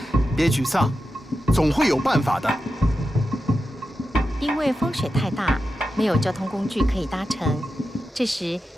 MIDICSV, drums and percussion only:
0, 0, Header, 1, 3, 480
1, 0, Start_track
1, 0, Tempo, 665927
1, 1065, Time_signature, 4, 2, 24, 8
1, 5833, End_track
2, 0, Start_track
2, 0, Title_t, "Taiko and cinematic ensemble drums"
2, 98, Note_on_c, 9, 41, 96
2, 99, Note_on_c, 9, 47, 64
2, 103, Note_on_c, 9, 45, 67
2, 103, Note_on_c, 9, 48, 71
2, 170, Note_off_c, 9, 41, 0
2, 171, Note_off_c, 9, 47, 0
2, 175, Note_off_c, 9, 45, 0
2, 175, Note_off_c, 9, 48, 0
2, 222, Note_on_c, 9, 45, 68
2, 224, Note_on_c, 9, 47, 64
2, 294, Note_off_c, 9, 45, 0
2, 296, Note_off_c, 9, 47, 0
2, 341, Note_on_c, 9, 45, 86
2, 346, Note_on_c, 9, 47, 93
2, 413, Note_off_c, 9, 45, 0
2, 418, Note_off_c, 9, 47, 0
2, 578, Note_on_c, 9, 45, 84
2, 584, Note_on_c, 9, 47, 86
2, 588, Note_on_c, 9, 48, 66
2, 651, Note_off_c, 9, 45, 0
2, 656, Note_off_c, 9, 47, 0
2, 660, Note_off_c, 9, 48, 0
2, 951, Note_on_c, 9, 48, 51
2, 1023, Note_off_c, 9, 48, 0
2, 1065, Note_on_c, 9, 45, 88
2, 1066, Note_on_c, 9, 41, 96
2, 1068, Note_on_c, 9, 47, 85
2, 1069, Note_on_c, 9, 48, 72
2, 1137, Note_off_c, 9, 45, 0
2, 1139, Note_off_c, 9, 41, 0
2, 1140, Note_off_c, 9, 47, 0
2, 1142, Note_off_c, 9, 48, 0
2, 1307, Note_on_c, 9, 37, 62
2, 1308, Note_off_c, 9, 37, 0
2, 1308, Note_on_c, 9, 37, 69
2, 1380, Note_off_c, 9, 37, 0
2, 1431, Note_on_c, 9, 48, 54
2, 1503, Note_off_c, 9, 48, 0
2, 1550, Note_on_c, 9, 48, 71
2, 1553, Note_on_c, 9, 45, 88
2, 1553, Note_on_c, 9, 47, 91
2, 1622, Note_off_c, 9, 48, 0
2, 1625, Note_off_c, 9, 45, 0
2, 1625, Note_off_c, 9, 47, 0
2, 1794, Note_on_c, 9, 37, 68
2, 1797, Note_off_c, 9, 37, 0
2, 1797, Note_on_c, 9, 37, 64
2, 1797, Note_on_c, 9, 48, 51
2, 1869, Note_off_c, 9, 37, 0
2, 1869, Note_off_c, 9, 48, 0
2, 1917, Note_on_c, 9, 48, 50
2, 1989, Note_off_c, 9, 48, 0
2, 2030, Note_on_c, 9, 41, 96
2, 2032, Note_on_c, 9, 45, 66
2, 2034, Note_on_c, 9, 47, 62
2, 2041, Note_on_c, 9, 48, 65
2, 2102, Note_off_c, 9, 41, 0
2, 2104, Note_off_c, 9, 45, 0
2, 2106, Note_off_c, 9, 47, 0
2, 2113, Note_off_c, 9, 48, 0
2, 2151, Note_on_c, 9, 47, 65
2, 2157, Note_on_c, 9, 45, 59
2, 2224, Note_off_c, 9, 47, 0
2, 2229, Note_off_c, 9, 45, 0
2, 2273, Note_on_c, 9, 45, 86
2, 2274, Note_on_c, 9, 47, 84
2, 2345, Note_off_c, 9, 45, 0
2, 2346, Note_off_c, 9, 47, 0
2, 2401, Note_on_c, 9, 48, 57
2, 2473, Note_off_c, 9, 48, 0
2, 2510, Note_on_c, 9, 45, 90
2, 2514, Note_on_c, 9, 47, 80
2, 2515, Note_on_c, 9, 48, 64
2, 2582, Note_off_c, 9, 45, 0
2, 2586, Note_off_c, 9, 47, 0
2, 2587, Note_off_c, 9, 48, 0
2, 2880, Note_on_c, 9, 48, 46
2, 2952, Note_off_c, 9, 48, 0
2, 2989, Note_on_c, 9, 41, 99
2, 2994, Note_on_c, 9, 37, 67
2, 2995, Note_off_c, 9, 37, 0
2, 2995, Note_on_c, 9, 37, 70
2, 3001, Note_on_c, 9, 48, 66
2, 3061, Note_off_c, 9, 41, 0
2, 3067, Note_off_c, 9, 37, 0
2, 3073, Note_off_c, 9, 48, 0
2, 3234, Note_on_c, 9, 37, 63
2, 3238, Note_off_c, 9, 37, 0
2, 3238, Note_on_c, 9, 37, 67
2, 3310, Note_off_c, 9, 37, 0
2, 3360, Note_on_c, 9, 48, 49
2, 3432, Note_off_c, 9, 48, 0
2, 3471, Note_on_c, 9, 45, 62
2, 3474, Note_on_c, 9, 47, 56
2, 3479, Note_on_c, 9, 48, 64
2, 3543, Note_off_c, 9, 45, 0
2, 3547, Note_off_c, 9, 47, 0
2, 3551, Note_off_c, 9, 48, 0
2, 3591, Note_on_c, 9, 45, 59
2, 3598, Note_on_c, 9, 47, 58
2, 3663, Note_off_c, 9, 45, 0
2, 3671, Note_off_c, 9, 47, 0
2, 3712, Note_on_c, 9, 45, 90
2, 3713, Note_on_c, 9, 47, 90
2, 3724, Note_on_c, 9, 48, 48
2, 3784, Note_off_c, 9, 45, 0
2, 3785, Note_off_c, 9, 47, 0
2, 3796, Note_off_c, 9, 48, 0
2, 3842, Note_on_c, 9, 48, 50
2, 3915, Note_off_c, 9, 48, 0
2, 3950, Note_on_c, 9, 37, 71
2, 3951, Note_on_c, 9, 41, 91
2, 3952, Note_off_c, 9, 37, 0
2, 3952, Note_on_c, 9, 37, 70
2, 3962, Note_on_c, 9, 48, 66
2, 4024, Note_off_c, 9, 37, 0
2, 4024, Note_off_c, 9, 41, 0
2, 4035, Note_off_c, 9, 48, 0
2, 4188, Note_on_c, 9, 37, 64
2, 4189, Note_off_c, 9, 37, 0
2, 4189, Note_on_c, 9, 37, 66
2, 4261, Note_off_c, 9, 37, 0
2, 4317, Note_on_c, 9, 48, 57
2, 4389, Note_off_c, 9, 48, 0
2, 4426, Note_on_c, 9, 45, 93
2, 4432, Note_on_c, 9, 47, 83
2, 4439, Note_on_c, 9, 48, 61
2, 4498, Note_off_c, 9, 45, 0
2, 4504, Note_off_c, 9, 47, 0
2, 4511, Note_off_c, 9, 48, 0
2, 4794, Note_on_c, 9, 48, 47
2, 4866, Note_off_c, 9, 48, 0
2, 4902, Note_on_c, 9, 41, 85
2, 4910, Note_on_c, 9, 48, 77
2, 4974, Note_off_c, 9, 41, 0
2, 4982, Note_off_c, 9, 48, 0
2, 5262, Note_on_c, 9, 48, 52
2, 5334, Note_off_c, 9, 48, 0
2, 5372, Note_on_c, 9, 45, 90
2, 5383, Note_on_c, 9, 47, 93
2, 5384, Note_on_c, 9, 48, 68
2, 5444, Note_off_c, 9, 45, 0
2, 5455, Note_off_c, 9, 47, 0
2, 5456, Note_off_c, 9, 48, 0
2, 5616, Note_on_c, 9, 48, 48
2, 5688, Note_off_c, 9, 48, 0
2, 5731, Note_on_c, 9, 48, 48
2, 5804, Note_off_c, 9, 48, 0
2, 5833, End_track
3, 0, Start_track
3, 0, Title_t, "Drums"
3, 99, Note_on_c, 9, 76, 47
3, 171, Note_off_c, 9, 76, 0
3, 465, Note_on_c, 9, 76, 41
3, 537, Note_off_c, 9, 76, 0
3, 584, Note_on_c, 9, 76, 34
3, 656, Note_off_c, 9, 76, 0
3, 828, Note_on_c, 9, 76, 37
3, 900, Note_off_c, 9, 76, 0
3, 1065, Note_on_c, 9, 76, 50
3, 1137, Note_off_c, 9, 76, 0
3, 1431, Note_on_c, 9, 76, 40
3, 1503, Note_off_c, 9, 76, 0
3, 1547, Note_on_c, 9, 76, 41
3, 1619, Note_off_c, 9, 76, 0
3, 1668, Note_on_c, 9, 76, 37
3, 1740, Note_off_c, 9, 76, 0
3, 2034, Note_on_c, 9, 76, 45
3, 2106, Note_off_c, 9, 76, 0
3, 2390, Note_on_c, 9, 76, 36
3, 2462, Note_off_c, 9, 76, 0
3, 2511, Note_on_c, 9, 76, 37
3, 2583, Note_off_c, 9, 76, 0
3, 2753, Note_on_c, 9, 76, 36
3, 2825, Note_off_c, 9, 76, 0
3, 2996, Note_on_c, 9, 76, 47
3, 3068, Note_off_c, 9, 76, 0
3, 3472, Note_on_c, 9, 76, 38
3, 3544, Note_off_c, 9, 76, 0
3, 3592, Note_on_c, 9, 76, 39
3, 3664, Note_off_c, 9, 76, 0
3, 3950, Note_on_c, 9, 76, 46
3, 4022, Note_off_c, 9, 76, 0
3, 4311, Note_on_c, 9, 76, 39
3, 4383, Note_off_c, 9, 76, 0
3, 4426, Note_on_c, 9, 76, 40
3, 4498, Note_off_c, 9, 76, 0
3, 4661, Note_on_c, 9, 76, 41
3, 4733, Note_off_c, 9, 76, 0
3, 4900, Note_on_c, 9, 76, 51
3, 4972, Note_off_c, 9, 76, 0
3, 5261, Note_on_c, 9, 76, 39
3, 5333, Note_off_c, 9, 76, 0
3, 5378, Note_on_c, 9, 76, 39
3, 5450, Note_off_c, 9, 76, 0
3, 5498, Note_on_c, 9, 76, 39
3, 5570, Note_off_c, 9, 76, 0
3, 5833, End_track
0, 0, End_of_file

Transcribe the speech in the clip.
别沮丧，总会有办法的。因为风雪太大，没有交通工具可以搭乘。这时，